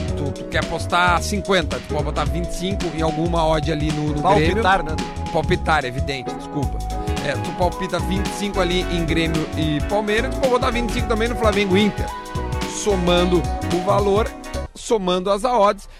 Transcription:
Already playing: F#3 A3 D#4 F#4 G#4 B4
0.08 F#2 F#3 A3 D#4 G#4 C#5, kick, closed hi-hat
0.26 closed hi-hat
0.36 closed hi-hat
0.53 A2, kick, closed hi-hat
0.63 F#3 A3 D#4 B4 E5, snare, clap, closed hi-hat
0.80 F#2, closed hi-hat
0.90 D#5, closed hi-hat
1.07 C#2, kick, closed hi-hat
1.17 D#2, closed hi-hat
1.35 closed hi-hat
1.45 closed hi-hat
1.62 F#2, kick, closed hi-hat
1.72 D#2, snare, clap, closed hi-hat
1.89 D#2 F#3 A3 D#4 G#4, closed hi-hat
1.99 B1 E3 B3 C#4 A4, kick, closed hi-hat
2.16 snare, closed hi-hat
2.26 E5, kick, closed hi-hat
2.44 closed hi-hat
2.54 closed hi-hat
2.71 B1, kick, closed hi-hat
2.81 E3 B3 C#4 E4 F#5, snare, clap, closed hi-hat
2.98 C#2, closed hi-hat
3.08 snare, closed hi-hat
3.26 B1, kick, closed hi-hat
3.36 F#1 F#5, closed hi-hat
3.54 closed hi-hat
3.63 E5, kick, closed hi-hat
3.80 A1, kick, closed hi-hat
3.90 B1 F#5, snare, clap, closed hi-hat
4.07 B1 E3 B3 C#4 A4, kick, closed hi-hat
4.17 E3 B3 C#4 A4, closed hi-hat
4.35 D#2, snare, closed hi-hat
4.45 E2 E3 B3 C#4 F#4 G#5, kick, closed hi-hat
4.52 G#4
4.62 closed hi-hat
4.72 closed hi-hat
4.89 F#2, kick, closed hi-hat
4.99 E3 B3 C#4 G#4, snare, clap, closed hi-hat
5.16 E2, closed hi-hat
5.26 snare, closed hi-hat
5.44 B1, kick, closed hi-hat
5.53 C#2, kick, closed hi-hat
5.71 closed hi-hat
5.81 E5, closed hi-hat
5.98 E2, kick, closed hi-hat
6.10 F#5
6.26 E3 B3 C#4 G#4
6.31 G5
6.36 E3 B3 C#4 G#4 G#5
6.63 G#1 G#3 D#4 F#4 B4 F#5, kick, closed hi-hat, shaker
6.80 closed hi-hat, shaker
6.90 F#3 B3 D#4 G#4, closed hi-hat, shaker
7.07 D#2 B3 F#4 G#4, kick, closed hi-hat, shaker
7.17 G#2 F#3 B3 D#4 G#4 G#5, snare, clap, closed hi-hat, shaker
7.35 G#2 B3 F#4 G#4, closed hi-hat, shaker
7.44 snare, closed hi-hat, shaker
7.62 G#1, kick, closed hi-hat, shaker
7.72 B5, closed hi-hat, shaker
7.89 closed hi-hat, shaker
7.99 B1 F#3 B3 D#4 F#4 G#5, kick, closed hi-hat, shaker
8.16 B3 F#4 G#4, kick, closed hi-hat, shaker
8.26 snare, clap, closed hi-hat, shaker
8.44 closed hi-hat, shaker
8.54 F#1 F#3 A3 C#4 E4 F#4 A4 F#5, open hi-hat, shaker
8.71 E1, snare, closed hi-hat, shaker
8.81 F#1 A3 E4 F#4 E5, closed hi-hat, shaker
8.98 closed hi-hat, shaker
9.08 F#3 C#4 E4 G#4, kick, closed hi-hat, shaker
9.25 C#2 A3 E4 F#4, closed hi-hat, shaker
9.35 F#2 F#3 C#4 E4 F#4, snare, clap, closed hi-hat, shaker
9.53 F#2, closed hi-hat, shaker
9.62 kick, closed hi-hat, shaker
9.80 F#1 A3 E4 F#4, kick, closed hi-hat, shaker
9.90 closed hi-hat, shaker
10.07 A3 E4 F#4, closed hi-hat, shaker
10.17 A1 F#3 C#4 E4 G4 E5, closed hi-hat, shaker
10.25 G#4
10.34 closed hi-hat, shaker
10.44 F#5, snare, clap, closed hi-hat, shaker
10.62 A3 E4 F#4, kick, closed hi-hat, shaker
10.72 E1 F#3 C#4 E4 A4 G#5, open hi-hat, shaker
10.89 F#1 A3 E4 F#4, snare, closed hi-hat, shaker
10.99 G#1 G#3 D#4 F#4 B4 F#5, kick, closed hi-hat, shaker
11.16 closed hi-hat, shaker
11.26 G#3 D#4 F#4 B4, closed hi-hat, shaker
11.43 D#2 G#3 B3 F#4, kick, closed hi-hat, shaker
11.53 G#2 G#3 D#4 F#4 B4 G#5, snare, clap, closed hi-hat, shaker
11.71 G#2 G#3 B3 F#4, closed hi-hat, shaker
11.80 snare, closed hi-hat, shaker
11.98 G#1, kick, closed hi-hat, shaker
12.08 B5, closed hi-hat, shaker
12.25 closed hi-hat, shaker
12.35 B1 G#3 D#4 F#4 B4 A5, kick, closed hi-hat, shaker
12.52 G#3 B3 F#4, kick, closed hi-hat, shaker
12.62 snare, clap, closed hi-hat, shaker
12.80 closed hi-hat, shaker
12.90 B1 B3 C#4 D#4 F#4 C#5 G#5, open hi-hat, shaker
13.07 A1, snare, closed hi-hat, shaker
13.17 B1 B3 C#4 D#4 F#5, closed hi-hat, tambourine, shaker
13.35 closed hi-hat, shaker
13.44 B3 D#4 F#4 C#5, kick, closed hi-hat, tambourine, shaker
13.62 F#2 B3 C#4 D#4, closed hi-hat, shaker
13.71 B2 B3 D#4 F#4 D5, snare, clap, closed hi-hat, tambourine, shaker
13.80 D#5
13.89 B2, closed hi-hat, shaker
13.99 kick, open hi-hat, tambourine, shaker
14.16 B1 B3 C#4 D#4, kick, closed hi-hat, shaker
14.26 closed hi-hat, shaker
14.43 B3 C#4 D#4, closed hi-hat, shaker
14.53 C#2 B3 D#4 F#4 C#5, closed hi-hat, tambourine, shaker

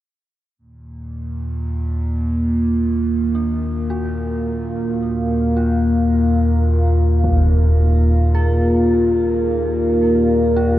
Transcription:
0.56 D#2 A#2 A#3
1.98 A#4
2.92 F5
3.35 D4
3.90 F#4
5.56 F4
7.24 impact
8.34 G#4
10.56 F4

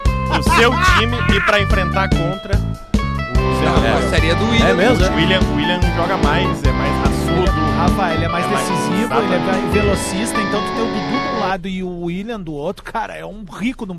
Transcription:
0.05 C2 C5, kick, closed hi-hat
0.26 closed hi-hat
0.46 D2, kick, snare, closed hi-hat
0.67 closed hi-hat
0.72 E5
0.88 G1 D5, kick, closed hi-hat
1.09 closed hi-hat
1.19 E1
1.29 kick, snare, closed hi-hat
1.50 D5, closed hi-hat
1.59 G1
1.70 D2, kick, closed hi-hat
1.75 D5
1.91 F#5, closed hi-hat
2.11 D3, kick, snare, closed hi-hat
2.16 E5
2.33 closed hi-hat
2.53 A1, kick, closed hi-hat
2.74 closed hi-hat
2.94 kick, snare, closed hi-hat
2.99 C#5
3.03 C#2
3.15 closed hi-hat
3.19 E5
3.34 C2 C3 E3 G3 C4 E4 G4, kick, closed hi-hat
3.38 C5
3.56 closed hi-hat
3.67 snare
3.76 C2, kick, snare, closed hi-hat
3.98 E5, closed hi-hat
4.07 snare
4.17 G1 G3 A3 D4 G4 D5, kick, closed hi-hat
4.38 closed hi-hat
4.49 E1
4.59 D5, kick, snare, closed hi-hat
4.79 F#5, closed hi-hat
4.90 A1
4.99 D2 D3 A3 D4 F#4 E5, kick, closed hi-hat
5.21 closed hi-hat
5.41 B1, kick, snare, closed hi-hat
5.62 A5, closed hi-hat
5.72 snare
5.81 A1 A2 E3 G3 A3 C#4 E4 G4 G5, kick, closed hi-hat
6.03 closed hi-hat
6.23 A4, kick, snare, closed hi-hat
6.33 C#2
6.44 C#5, closed hi-hat
6.63 C2 C3 E3 G3 C4 E4 G4 C5, kick, closed hi-hat
6.85 closed hi-hat
6.96 snare
7.05 D2, kick, snare, closed hi-hat
7.26 E5, closed hi-hat
7.36 snare
7.46 G1 G3 A3 D4 G4 D5, kick, closed hi-hat
7.67 closed hi-hat
7.76 E1
7.88 kick, snare, closed hi-hat
8.09 E5, closed hi-hat
8.17 G1
8.28 D3 F#3 A3 D4 F#4 D5
8.51 C#5
8.70 B4
8.92 A4
9.10 E2 B2 E3 G#3 B3 E4 G#4
9.52 snare
9.72 E5, mid tom
9.83 floor tom
9.93 A2 E3 G3 C#4 E4
10.13 A2 E3 G3 C#4 E4
10.34 A2 E3 G3 C#4 E4 D5
10.53 F#2 C#3 F#3 A3 C#4 F#4 C#5
10.74 F#2 C#3 F#3 A3 C#4 F#4
10.95 F#2 C#3 F#3 A3 C#4 F#4
11.14 F#2 C#3 F#3 A3 C#4 F#4 C#5
11.35 F#2 C#3 F#3 A3 C#4 F#4

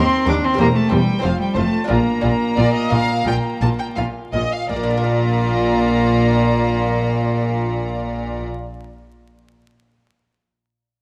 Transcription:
Already playing: D#2 A#3 C4 A#4 C6
0.26 D#2 D4 G4 A#4 D6
0.45 C4 C6
0.54 C4 G4 A#4 C5
0.58 E1 E2 A#3 G4 A#5
0.76 A3 A5
0.89 E1 E2 G3 G4 C5 G5
1.19 F3 C4 F4 C5
1.23 F1 F2 F5
1.40 G3 G5
1.54 F1 F2 A3 F4 C5 A5
1.84 D4 F4 A#4 D5
1.89 A#1 A#2 A#3 F4 A#5
2.21 A#1 A#2 F4 D5
2.57 A#1 A#2 F4 D5
2.74 D#5
2.90 A#1 A#2 F4 F5
3.24 A#1 A#2 F4 G5
3.61 A#1 A#2 F4 A5
3.79 G5
3.96 A#1 A#2 F4 F5
4.33 A#1 A#2 F4 D#5
4.53 F5
4.69 A#1 A#2 A#3 F4 D5 A#5
4.76 A#3
4.83 D4
4.90 F4
4.97 A#4
5.04 F5

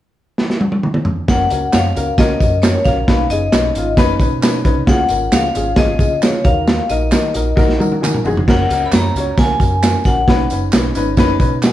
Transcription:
0.38 snare
0.50 snare
0.61 high tom
0.72 high tom
0.83 mid tom
0.94 mid tom
1.05 floor tom
1.28 F#1 C#4 F#4 A#4 F#5, kick, snare, closed hi-hat, tambourine
1.50 C#2 C#4 F#4 A#4, closed hi-hat, tambourine
1.73 F#2 C#4 F#4 C#5 F5, snare, clap, closed hi-hat, tambourine
1.95 C#2 C#4 F#4 A#4, closed hi-hat, tambourine
2.18 C#2 C#4 F#4 A#4 D#5, kick, snare, closed hi-hat, tambourine
2.40 F#2 C#4 F#4 A#4, kick, closed hi-hat, tambourine
2.62 C#4 F#4 A#4 C#5, snare, clap, closed hi-hat, tambourine
2.85 A#1 C#4 F#4 A#4 F5, kick, snare, closed hi-hat, tambourine
3.07 B1 C#4 D#4 B4, kick, snare, closed hi-hat, tambourine
3.30 F#1 C#4 D#4 G#4 D#5, closed hi-hat, tambourine
3.52 B1 C#4 D#4 B4, snare, clap, closed hi-hat, tambourine
3.75 G#1 C#4 D#4 F4, closed hi-hat, tambourine
3.97 F#1 C#4 D#4 B4, kick, snare, closed hi-hat, tambourine
4.20 B2 C#4 D#4 B4, kick, closed hi-hat, tambourine
4.41 C#4 D#4 B4, snare, clap, closed hi-hat, tambourine
4.64 C2 C#4 D#4 B4, kick, closed hi-hat, tambourine
4.86 C#2 C#4 F4 G#4 F#5, kick, snare, closed hi-hat
5.09 G#1 C#4 F4 A#4, closed hi-hat, tambourine
5.32 C#2 C#4 F4 G#4 F5, snare, clap, closed hi-hat, tambourine
5.54 G#1 C#4 F4 G#4, closed hi-hat, tambourine
5.75 G#1 C#4 F4 G#4 D#5, kick, snare, closed hi-hat, tambourine
5.98 C#3 C#4 F4 G#4, kick, closed hi-hat, tambourine
6.21 C#4 F4 G#4 C#5, snare, clap, closed hi-hat, tambourine
6.44 D#2 D#4 F#4 A#4 F5, kick, closed hi-hat
6.67 snare, closed hi-hat, tambourine
6.89 A#1 D#4 F#4 A#4 D#5, closed hi-hat, tambourine
7.11 D#3 D#4 F#4 A#4, snare, clap, closed hi-hat, tambourine
7.34 A#1 D#4 F#4 A#4, closed hi-hat, tambourine
7.56 A#1 D#4 F#4 A#4, kick, snare, tambourine
7.69 snare
7.79 D#3 D#4 F#4 A#4 A#5, high tom, tambourine
7.92 high tom
8.01 D#4 F#4 A#4 G#5, clap, mid tom, tambourine
8.14 mid tom
8.24 F1 D#4 F#4 G#4 F#5, floor tom, tambourine
8.37 floor tom
8.47 F#1 C#4 F#4 A#4 F#5, kick, snare, crash, tambourine
8.69 C#2 C#4 F#4 A#4, closed hi-hat, tambourine
8.86 B5
8.92 F#2 C#4 F#4 C#5 A#5, snare, clap, closed hi-hat, tambourine
9.14 C#2 C#4 F#4 C#5, closed hi-hat, tambourine
9.37 C#2 C#4 F#4 A#4 G#5, kick, snare, closed hi-hat, tambourine
9.60 F#2 C#4 F#4 A#4, kick, closed hi-hat, tambourine
9.83 C#4 F#4 A#4, snare, clap, closed hi-hat, tambourine
10.04 A#1 C#4 F#4 A#4 F#5, kick, snare, closed hi-hat, tambourine
10.27 B1 C#4 D#4 B4, kick, snare, closed hi-hat
10.50 F#1 C#4 D#4 B4, closed hi-hat, tambourine
10.72 B1 C#4 D#4 B4, snare, clap, closed hi-hat, tambourine
10.95 G#1 C#4 D#4 B4, closed hi-hat, tambourine
11.17 F#1 C#4 D#4 B4, kick, snare, closed hi-hat, tambourine
11.39 B2 C#4 D#4 B4, kick, closed hi-hat, tambourine
11.62 D#5 F#5 G#5, snare, clap, closed hi-hat, tambourine

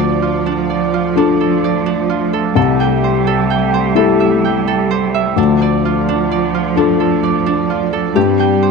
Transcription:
Already playing: D2 F3 A3 D4 F4 D5
0.00 D5
0.22 F4
0.46 D4
0.70 D5
0.94 F4
1.16 D4 F4 A4
1.41 A4
1.64 D5
1.86 D4
2.10 F4
2.33 A4
2.55 C2 G3 G4 A4 E5
2.80 G5
3.04 C5
3.27 A4
3.50 G5
3.74 C5
3.95 E4 G4 A4
4.20 E5
4.44 G5
4.68 A4
4.91 C5
5.14 E5
5.36 D2 F3 A3 D4 F4 D5
5.62 D5
5.85 F4
6.09 D4
6.31 D5
6.55 F4
6.76 D4 F4 A4
7.00 A4
7.23 D5
7.46 D4
7.70 F4
7.93 A4
8.15 G2 G3 C4 G4
8.39 G5
8.63 C5

